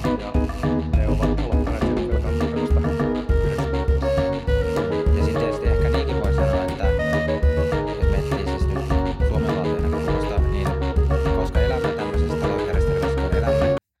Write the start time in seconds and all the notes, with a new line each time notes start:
Already playing: G#1
0.04 B3 D#4 B4, bombo rim, high conga, short guiro
0.19 short guiro
0.34 G#1 B3 D#4 G#4, bombo low, cowbell, high conga, low conga, long guiro
0.49 bombo rim
0.63 D#2 B3 D#4 G#4, bombo rim, high conga, short guiro
0.79 short guiro
0.93 G#1, bombo low, cowbell, high conga, low conga, long guiro
1.07 B3 D#4 G#4, high conga
1.22 B3 D#4 G#4, bombo rim, high conga, short guiro
1.38 high timbale, short guiro
1.52 G#1 B3 D#4 G#4, bombo low, cowbell, high conga, low conga, high timbale, long guiro
1.67 B1, bombo rim, high timbale
1.81 A#1 B3 D#4 G#4, bombo rim, high conga, low conga, low timbale, short guiro
1.97 G#1, low timbale, short guiro
2.11 G#1 B4, bombo low, high conga, long guiro
2.26 D#2 A#4, high conga
2.40 B3 D#4 G#4, bombo rim, high conga, short guiro
2.55 B3 D#4 G#4 A#4, short guiro
2.70 D#2, bombo low, high conga, low conga, long guiro
2.84 B3 D#4 G#4 A#4, bombo rim, high conga
3.00 G#1 B3 D#4 G#4, bombo rim, high conga, short guiro
3.14 G#4, short guiro
3.29 F#1 A#4, bombo low, high conga, low conga, long guiro
3.44 C#2, high conga
3.58 C#4 F#4 A#4, bombo rim, high conga, short guiro
3.73 C#4 F#4 A#4, short guiro
3.88 C#2 A#4, bombo low, high conga, low conga, long guiro
4.02 C#4 F#4 A#4 C#5, bombo rim
4.17 F#1 C#4 F#4 A#4, bombo rim, high conga, low conga, short guiro
4.33 short guiro
4.47 G#1 B4, bombo low, high conga, long guiro
4.62 D#2 A#4
4.75 D#4 G#4 B4, bombo rim, high conga, short guiro
4.90 D#4 G#4 B4, short guiro
5.06 D#2, bombo low, high conga, low conga, long guiro
5.20 D#4 G#4 A#4 B4, high conga
5.34 G#1 D#4 G#4 C#5, bombo rim, high conga, short guiro
5.50 G#4, short guiro
5.65 F#1 A#4, bombo low, high conga, long guiro
5.79 C#2, high conga
5.93 C#4 F#4 A#4, bombo rim, high conga, short guiro
6.02 G#4
6.09 C#4 F#4 A#4, high conga, short guiro
6.24 C#2 A#4, bombo low, low conga, long guiro
6.38 C#4 F#4 A#4 C#5, bombo rim, high conga
6.53 F#1 C#4 F#4 A#4, bombo rim, low conga, short guiro
6.68 low conga, short guiro
6.83 G#1 B4, bombo low, high conga, long guiro
6.98 D#2 D#5
7.13 D#4 G#4 B4, bombo rim, high conga, short guiro
7.27 D#4 G#4 B4 C#5, short guiro
7.42 D#2 B4, bombo low, high conga, low conga, long guiro
7.57 D#4 G#4 C#5, high conga
7.72 G#1 D#4 G#4 A#4, bombo rim, high conga, short guiro
7.87 G#4, short guiro
8.01 F#1 A#4, bombo low, high conga, long guiro
8.16 C#2 G#4, high conga
8.31 C#4 F#4 A#4, bombo rim, high conga, short guiro
8.46 C#4 F#4 A#4, short guiro
8.61 C#2, bombo low, high conga, low conga, long guiro
8.75 C#4 F#4 G#4, bombo rim
8.90 F#1 C#4 F#4 A#4, bombo low, bombo rim, high conga, low conga, short guiro
9.06 short guiro
9.20 G#1 B4, bombo low, high conga, long guiro
9.35 D#2 A#4, high conga
9.49 D#4 G#4 B4, bombo rim, high conga, short guiro
9.64 D#4 G#4 B4, short guiro
9.78 D#2, bombo low, high conga, low conga, long guiro
9.93 D#4 G#4 A#4 B4, bombo rim
10.07 G#1 D#4 G#4 B4, bombo rim, high conga, short guiro
10.23 G#4, short guiro
10.37 F#1 F#4, bombo low, high conga, low conga, long guiro
10.52 C#2
10.65 C#4 F#4 A#4, bombo rim, high conga, short guiro
10.81 C#4 F#4 A#4, short guiro
10.96 C#2 G#4, bombo low, high conga, low conga, long guiro
11.10 C#4 F#4 A#4 C#5, bombo rim, high conga
11.25 F#1 C#4 F#4 A#4, bombo low, bombo rim, high conga, short guiro
11.40 short guiro
11.55 G#1 B4, bombo low, high timbale, long guiro
11.69 D#2 A#4
11.84 D#4 G#4 B4, bombo rim, high conga, high timbale, short guiro
11.99 D#4 G#4 B4, high timbale, short guiro
12.14 D#2, bombo low, high conga, low conga, high timbale, long guiro
12.29 D#4 G#4 A#4 B4, high conga
12.43 G#1 D#4 G#4 B4, bombo rim, high conga, high timbale, low timbale, short guiro
12.58 G#4, high timbale, short guiro
12.73 F#1 A#4, bombo low, high conga, low conga, high timbale, long guiro
12.87 C#2, high conga
13.02 C#4 F#4 A#4, bombo rim, high conga, high timbale, short guiro
13.17 C#4 F#4 A#4, high timbale, short guiro
13.32 C#2 A#4, bombo low, high conga, low conga, high timbale, long guiro
13.47 C#4 F#4 G#4 C#5, bombo rim, high conga
13.61 F#1 C#4 F#4 C#5, bombo rim, high conga, low conga, high timbale, low timbale, short guiro